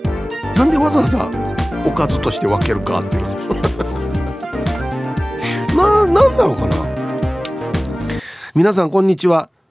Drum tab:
HH |xxxxxxxxx-xxx-ox|xxxxxxxxx-xxx-ox|xxxxxxxxx-xxx-ox|xxxxxxxxxxxxxxox|
CP |----x-------x---|----x-------x---|----x-------x---|----x-------x---|
SD |----o-------o---|----o-------o---|----o-------o---|----o-------o---|
BD |o---o---o---o---|o---o---o---o---|o---o---o---o---|o---o---o---o---|